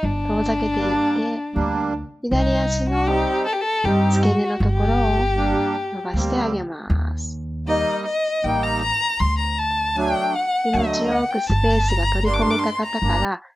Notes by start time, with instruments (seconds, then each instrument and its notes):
0.03 upright bass G1, violin D4
0.78 accordion G3 A#3 D4
1.54 upright bass D2, accordion G3 A#3 D4
2.31 upright bass C2, violin D#4
2.90 violin F#4
3.07 accordion G3 C4 D#4, violin G4
3.46 violin A4
3.53 violin G4
3.61 violin A4
3.84 upright bass G2, accordion G3 C4 D#4, violin G4
4.23 violin F#4
4.60 upright bass G1, violin G4
5.36 accordion G3 A#3 D4
6.13 upright bass D2, accordion G3 A#3 C4
6.90 upright bass D#2
7.67 accordion G3 A#3 D#4, violin D#5
8.06 violin D#5
8.44 upright bass A1, accordion G3 A#3 D#4, violin G5
8.63 violin A#5
8.82 violin A#5
9.20 upright bass D2, violin C6
9.39 violin A#5
9.58 violin A5
9.96 accordion F#3 A3 D4, violin G5
10.36 violin F#5
10.73 upright bass D2, accordion D3 F#3 A3, violin D#5
11.12 violin F#5
11.31 violin G5
11.49 upright bass G1, violin A5
11.89 violin A#5
12.25 accordion G3 A#3 D4, violin C6
12.34 violin D6
12.42 violin C6
12.51 violin D6
12.59 violin C6
12.85 violin A#5
13.02 upright bass G1, accordion G3 A#3 D4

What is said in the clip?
遠ざけていって、左足の付け根のところを伸ばしてあげます。気持ちよくスペースが取り込めた方から、